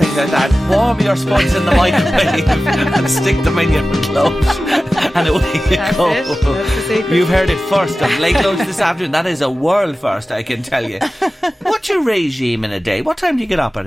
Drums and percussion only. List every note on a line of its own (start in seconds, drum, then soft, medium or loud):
0.02 snare loud
0.02 tambourine medium
0.02 crash medium
0.16 tambourine soft
0.27 snare medium
0.27 tambourine medium
0.39 snare medium
0.51 kick loud
0.51 open hi-hat soft
1.00 snare loud
1.00 open hi-hat soft
1.37 kick medium
1.49 kick medium
1.49 open hi-hat soft
1.73 kick medium
1.98 snare medium
1.98 open hi-hat soft
2.47 kick loud
2.47 open hi-hat medium
2.95 snare loud
2.95 open hi-hat soft
3.32 kick medium
3.32 snare soft
3.45 kick medium
3.45 open hi-hat soft
3.69 kick medium
3.93 snare medium
3.93 open hi-hat soft
4.42 kick loud
4.42 open hi-hat soft
4.92 snare loud
4.92 open hi-hat soft
5.29 kick medium
5.41 kick medium
5.41 open hi-hat soft
5.66 kick medium
5.91 snare medium
5.91 open hi-hat soft
6.42 kick loud
6.42 open hi-hat soft
6.68 kick medium
6.94 cross-stick medium
6.94 open hi-hat soft
7.35 kick medium
7.48 kick medium
7.48 snare soft
7.75 high tom medium
7.89 high tom soft
8.03 mid tom medium
8.31 kick medium
8.31 ride medium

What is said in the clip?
things like that. Warm your spuds in the microwave and stick them in your gloves, and away you That's go. it. That's the secret. You've heard it first on late lunch this afternoon. That is a world first, I can tell you. What's your regime in a day? What time do you get up at?